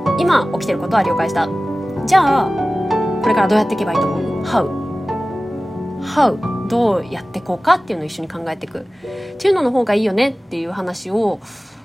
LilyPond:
<<
  \new Staff \with { instrumentName = "Felt piano" } { \time 6/8 \key b \minor \tempo 4. = 50 << { <cis'' cis'''>4. <b' b''>4. | r8 <g' g''>8 <fis' fis''>8 <a' a''>8 <b' b''>4 | <cis'' cis'''>4. <a' a''>4. | d'''2.~ |
d'''2. | } \\ { r2. | r2. | r2. | r2. |
<fis' b' d''>2. | } >> }
  \new Staff \with { instrumentName = "Felt piano" } { \time 6/8 \key b \minor <g,, g,>16 g'16 b16 g16 d'16 g16 b16 g'16 d'16 g16 d'16 b16 | d,16 a16 fis16 a,16 d'16 fis16 a16 fis16 d'16 fis16 d'16 a16 | <fis,, fis,>16 fis'16 a16 fis16 cis'16 fis16 a16 fis'16 cis'16 fis16 cis'16 a16 | <b,, fis,>2.~ |
<b,, fis,>2. | }
>>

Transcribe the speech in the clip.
今起きてることは了解したじゃあ これからどうやっていけばいいと思う ?How? How? どうやっていこうかっていうのを一緒に考えていくっていうのの方がいいよねっていう話を